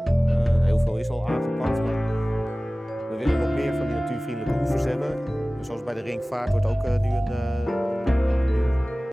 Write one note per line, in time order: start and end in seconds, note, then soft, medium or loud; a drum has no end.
0.06 0.42 E1 medium
0.06 0.89 D5 medium
0.46 0.82 E1 loud
0.87 1.22 A#1 medium
0.87 1.69 C5 medium
1.28 1.67 E3 medium
1.28 1.67 A#3 medium
1.28 1.68 D4 medium
1.28 1.65 G4 medium
1.64 2.38 A1 medium
1.64 2.94 A2 medium
1.64 2.94 A3 medium
1.64 2.95 C#4 medium
1.64 2.95 G4 medium
1.64 2.43 C#5 medium
2.08 2.44 A4 medium
2.48 2.88 B4 medium
2.88 3.28 C#5 medium
3.25 3.98 D2 loud
3.25 4.08 D3 loud
3.25 4.09 C4 medium
3.25 4.09 E4 medium
3.25 4.10 F4 loud
3.25 3.91 E5 medium
3.91 4.43 F5 medium
4.46 4.82 C2 medium
4.46 4.61 D3 medium
4.46 4.62 C4 medium
4.46 4.62 E4 medium
4.46 4.62 F4 medium
4.46 4.88 D5 medium
4.69 5.77 D3 medium
4.69 5.78 C4 medium
4.69 5.78 E4 medium
4.69 5.78 G4 medium
4.88 5.19 C5 medium
5.09 muted upright bass stroke soft
5.22 5.27 B4 medium
5.26 5.62 A1 medium
5.26 5.46 A4 medium
5.68 6.08 B4 medium
6.08 6.22 C5 medium
6.42 6.47 D#5 medium
6.47 6.82 G1 medium
6.47 7.03 E5 medium
6.87 7.22 G1 medium
7.03 7.10 G5 medium
7.11 7.63 F5 medium
7.26 7.62 D2 medium
7.66 8.06 G3 medium
7.66 8.06 F4 medium
7.66 8.07 A4 medium
7.66 8.07 A#4 medium
7.66 8.04 D5 medium
8.06 8.78 C2 loud
8.06 9.12 C3 medium
8.06 9.12 A#3 medium
8.06 9.12 C4 medium
8.06 9.12 E4 medium
8.06 8.48 C5 medium
8.48 8.66 A4 medium
8.88 9.12 A#4 medium